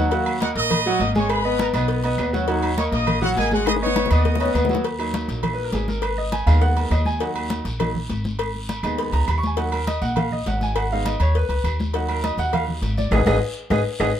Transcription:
Already playing: D#2
0.11 F#3 A#3 F#4 F#5, cowbell, high conga, low agogo, long guiro
0.26 high conga, low agogo, claves
0.40 A#3 F#4 A#4 D#5 F#5, cowbell, high conga, low agogo, short guiro
0.55 A#1 A#3 A#4 D#5 D#6, cowbell, high conga, short guiro
0.71 cowbell, high conga, low conga, low agogo, long guiro, claves
0.86 F#3 F#4 F#5, high conga
0.99 G#1 A#3 A#4 D#5, cowbell, high conga, low agogo, short guiro
1.15 G#3 G#4 C#5 G#5 C#6, high conga, short guiro
1.29 B4 B5, cowbell, high conga, low agogo, long guiro, claves
1.44 B3 B4 D#5, high conga
1.59 A#4 A#5, cowbell, high conga, low agogo, short guiro
1.73 B1 B3 B4 D#5 B5, cowbell, low agogo, short guiro, claves
1.88 cowbell, high conga, long guiro
2.03 B3 B4 D#5, cowbell, high conga, low agogo
2.18 D#2, cowbell, high conga, low timbale, low agogo, short guiro, claves
2.32 F#3 C#4 F#4 F#5, high conga, short guiro
2.48 F#3 D#4 F#4 F#5, cowbell, high conga, low agogo, long guiro
2.63 high conga, low agogo, claves
2.77 A#3 A#4 C#5 D#5 C#6, cowbell, high conga, low agogo, short guiro
2.92 A#1 A#3 A#4 D#5 D#6, cowbell, high conga, short guiro
3.07 cowbell, high conga, low conga, low agogo, long guiro, claves
3.22 F#3 F#4 F#5, high conga, low conga
3.36 G#1 A#3 G#4 A#4 D#5 G#5, cowbell, high conga, low agogo, short guiro
3.51 G#3 F#4 G#4 F#5 G#5, high conga, short guiro
3.66 D#5 D#6, cowbell, high bongo, high conga, low agogo, long guiro, claves
3.76 high bongo
3.81 B3 B4 C#5 D#5 C#6, high conga
3.86 high bongo
3.96 cowbell, high bongo, high conga, low agogo, short guiro
4.06 low bongo
4.10 D#2 B3 B4 D#5 D#6, cowbell, low agogo, short guiro, claves
4.25 cowbell, low bongo, high conga, long guiro
4.35 low bongo
4.40 B3 C#4 B4 D#5, cowbell, high conga, low agogo
4.45 low bongo
4.54 D#2 B3, cowbell, low bongo, high conga, low agogo, short guiro, claves
4.65 low bongo
4.69 F#3 F#4 F#5, high conga, short guiro
4.75 low bongo
4.84 cowbell, high conga, low agogo, long guiro
4.99 F#3 A#3 D#4, high conga, low agogo, claves
5.14 cowbell, high conga, low agogo, short guiro
5.28 A#1, cowbell, high conga, short guiro
5.43 cowbell, high conga, low conga, low agogo, long guiro, claves
5.54 B4
5.58 high conga
5.64 A#4
5.72 G#1 G#4, cowbell, high conga, low timbale, low agogo, short guiro
5.88 A#4, high conga, short guiro
6.02 B4, cowbell, high conga, low agogo, long guiro, claves
6.18 D#5, high conga
6.32 G#5, cowbell, high conga, low agogo, short guiro
6.46 D#2 G#3 B3 D#4 F5, cowbell, low agogo, short guiro, claves
6.61 F#5, cowbell, high conga, long guiro
6.76 A#4, cowbell, high conga, low agogo
6.91 D#2 D#5, cowbell, high conga, low timbale, low agogo, short guiro, claves
7.05 G#5, high conga, short guiro
7.20 F#3 A#3 D#4 F#5, cowbell, high conga, low agogo, long guiro
7.36 high conga, low agogo, claves
7.50 cowbell, high conga, low agogo, short guiro
7.65 A#1, cowbell, high conga, short guiro
7.80 F#3 A#3 D#4, cowbell, high conga, low conga, low agogo, long guiro, claves
7.95 high conga, low conga
8.09 G#1, cowbell, high conga, low agogo, short guiro
8.24 high conga, short guiro
8.39 cowbell, high conga, low agogo, long guiro, claves
8.55 high conga
8.69 cowbell, high conga, low agogo, short guiro
8.83 D#2 G#3 B3 D#4, cowbell, low agogo, short guiro, claves
8.98 B5, cowbell, high conga, long guiro
9.13 C#2 A#5, cowbell, high conga, low agogo
9.28 D#2 B5, cowbell, high conga, low agogo, short guiro, claves
9.38 C#6
9.43 G#5, high conga, short guiro
9.56 F#3 A#3 D#4 F#5, cowbell, high conga, low agogo, long guiro
9.72 A#4, high conga, low agogo, claves
9.87 D#5, cowbell, high conga, low agogo, short guiro
10.02 A#1 F#5, cowbell, high conga, short guiro
10.16 F5, cowbell, high conga, low conga, low agogo, long guiro, claves
10.31 D#5, high conga, low conga
10.46 G#1 F#5, cowbell, high conga, low timbale, low agogo, short guiro
10.61 G#5, high conga, short guiro
10.76 F#5, cowbell, high conga, low agogo, long guiro, claves
10.91 G#3 B3 D#4 F5, high conga
11.05 D#5, cowbell, high conga, low agogo, short guiro
11.20 D#2 C#5, cowbell, low agogo, short guiro, claves
11.35 B4, cowbell, high conga, long guiro
11.49 C#2, cowbell, high conga, low agogo
11.64 D#2, cowbell, high conga, low agogo, short guiro, claves
11.80 high conga, short guiro
11.94 F#3 A#3 D#4 F#5, cowbell, high conga, low agogo, long guiro
12.09 A#4, high conga, low agogo, claves
12.24 D#5, cowbell, high conga, low agogo, short guiro
12.37 D#2 F#5, cowbell, high conga, short guiro
12.53 F5, cowbell, high conga, low conga, low agogo, long guiro, claves
12.68 high conga, low conga
12.82 G#1, cowbell, high conga, low agogo, short guiro
12.97 D5, high conga, short guiro
13.11 G#1 G#4 B4 D#5, cowbell, high conga, high timbale, long guiro, claves
13.26 G#1 G#4 B4 D#5, cowbell, high conga, high timbale, long guiro, claves
13.70 G#1 G#4 B4 D#5, cowbell, high conga, high timbale, long guiro, claves
14.00 G#1 G#4 B4 D#5, cowbell, high conga, high timbale, long guiro, claves

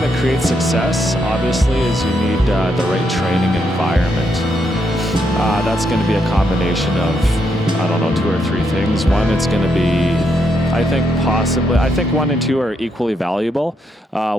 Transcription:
Already playing: B2 B3 F#5
0.03 B1 B2 E3 F#3 B3 E4 F#4 A4, ride
0.42 E2 B2 E3 F#3 B3 E4 F#4 E5, snare, ride
0.82 B1 E4, ride
1.21 B1 E3 F#3 B3 E4 F#4 B4, ride
1.59 B1 B2 E3 F#3 B3 E4 F#4 B4 B5, kick, ride
1.99 E2 F#3 B3 E4 F#4, ride
2.38 B2 E3 F#3 B3 E4 F#4 A4, kick, ride
2.77 B2 E3 F#3 B3 E4 F#4 G5, snare, ride
3.17 F#2 E4, ride
3.55 F#2 E3 F#3 B3 E4 F#4 B4, ride
3.94 A1 A2 E3 A3 C4 E4 B4 F#5, kick, crash
4.33 E2 A3 C4 E4, ride
4.73 A1 E3 A3 C4 E4 A4, ride
5.13 C2 A2 E3 A3 C4 E4 A5, snare, ride
5.54 A1 C4, ride
5.95 A1 E3 A3 C4 E4 B4, ride
6.35 A1 A2 E3 A3 C4 E4 B4 F#5, kick, ride
6.79 D2 A3 C4 E4, ride
7.22 A2 E3 A3 C4 E4 A4, kick, ride
7.66 A2 E3 A3 C4 E4, snare, ride
8.12 E2 C4, ride
8.58 D#2 A3 C4 E4 B4, ride
9.05 E1 E2 B2 E4 E5, kick, crash
9.09 E3 G#3 B3 E4
9.57 crash
9.69 ride
9.81 crash
9.93 ride
10.05 crash
10.17 ride
10.29 crash
10.41 ride
10.53 crash
10.65 ride
10.77 crash
10.90 ride
11.02 crash
11.14 ride
11.27 crash
11.75 kick, crash

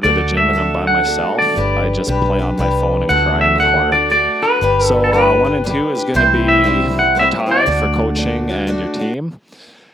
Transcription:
0.03 D2 D3 A3 D4 F#4 A4 D5
0.37 E5
0.53 A3 D4 F#4 A4
0.87 F#5
1.05 A3 D4 F#4 A4
1.39 D5
1.56 G1 G3 D4 G4 B4
2.07 B1 G3 D4 G4 B4
2.39 D4 G4 B4
2.58 C2 G3 D4 G4 B4
3.09 D2 D3 A3 D4 F#4 A4 F#5
3.41 E5
3.60 A3 D4 F#4 A4 F#5
3.92 D4 F#4 A4 D5
4.10 A3 D4 F#4 A4 D5
4.42 D4 F#4 A4 B4
4.61 G1 G3 D4 G4 B4
4.86 A4
5.04 A4
5.13 G3 D4 G4 B4
5.45 D4 G4 B4
5.64 G3 D4 G4 B4
5.95 D4 G4 B4
6.14 C2 C3 E3 G3 C4 E4 C5
6.48 E5
6.64 G3 C4 E4 C5
6.99 F#5
7.15 G3 C4 E4 C5
7.19 E5
7.46 G3 C4 E4 C5
7.51 D5
7.66 D2 D3 A3 D4 F#4 D5
8.16 A3 D4 F#4 D5
8.49 D4 F#4 D5
8.67 A3 D4 F#4 D5
8.99 D4 F#4 D5

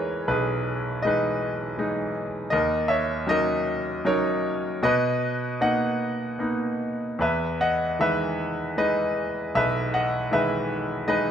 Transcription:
Already playing: E2 E3 G#3 D#4 G#4 A#4 B4 C#5 D#5 E5
0.28 B1 G#4 B4
1.02 E3 G#3 D#4 D#5
1.07 B4
1.77 E3 G#3 D#4
2.50 D#2 A#4 D#5
2.88 C#5 E5
3.27 F#3 C#4 D#4 A#4 D#5
4.05 F#3 C#4 D#4 A#4 C#5
4.83 B2 B4 D#5
5.61 A#3 B3 D#4 D#5 F#5
6.39 A#3 B3 D#4
7.19 E2 B4 E5
7.61 D#5 F#5
7.99 D#3 E3 G#3 B4 E5
8.77 E3 G#3 D#4 B4 D#5
9.55 B1 B4 E5
9.94 D#5 F#5
10.31 D#3 E3 G#3 B4 E5
11.07 E3 G#3 D#4 B4 D#5

